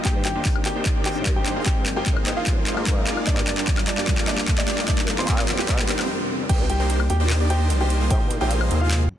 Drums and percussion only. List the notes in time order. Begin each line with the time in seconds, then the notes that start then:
0.05 kick, clap, closed hi-hat
0.25 clap, closed hi-hat
0.45 kick, clap, closed hi-hat
0.56 high woodblock
0.65 clap, closed hi-hat
0.86 kick, clap, closed hi-hat
1.06 clap, closed hi-hat
1.26 kick, clap, closed hi-hat
1.46 clap, closed hi-hat
1.66 kick, clap, closed hi-hat
1.86 clap, closed hi-hat
2.06 kick, clap, closed hi-hat
2.17 high woodblock
2.26 clap, closed hi-hat
2.47 kick, clap, closed hi-hat
2.67 clap, closed hi-hat
2.77 high woodblock
2.87 kick, clap, closed hi-hat
3.07 clap, closed hi-hat
3.17 high woodblock
3.27 kick, clap, closed hi-hat
3.38 clap
3.47 clap, closed hi-hat
3.58 clap
3.67 kick, clap, closed hi-hat
3.78 clap, high woodblock
3.88 clap, closed hi-hat
3.98 clap
4.08 kick, clap, closed hi-hat
4.18 clap
4.28 clap, closed hi-hat
4.38 clap
4.48 kick, clap, closed hi-hat
4.58 clap
4.68 clap, closed hi-hat
4.78 clap
4.88 kick, clap, closed hi-hat
4.98 clap
5.08 clap, closed hi-hat
5.19 clap
5.28 kick, clap, closed hi-hat
5.39 clap, high woodblock
5.49 clap, closed hi-hat
5.59 clap
5.69 kick, clap, closed hi-hat
5.79 clap
5.89 clap, closed hi-hat
5.99 clap, high woodblock
6.49 kick, closed hi-hat, crash
6.70 closed hi-hat
6.90 closed hi-hat
7.00 high woodblock
7.10 closed hi-hat
7.30 clap, closed hi-hat
7.50 closed hi-hat
7.70 closed hi-hat
7.90 closed hi-hat
8.10 kick, closed hi-hat
8.31 closed hi-hat
8.51 closed hi-hat
8.61 high woodblock
8.71 closed hi-hat
8.91 clap, closed hi-hat